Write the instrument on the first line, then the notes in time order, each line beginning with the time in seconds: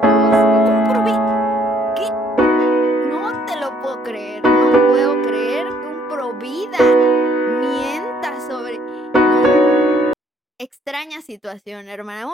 grand piano
0.03 A3 C#4 E4 G#4
0.32 A3 C#4 E4 G#4
2.38 B3 D#4 F#4 B4
4.44 B3 D#4 F#4 B4
4.73 B3 D4 G4 B4
6.79 B3 D#4 F#4 B4
9.14 B3 D#4 F#4 B4
9.44 B3 D4 F#4 C#5
9.50 D#4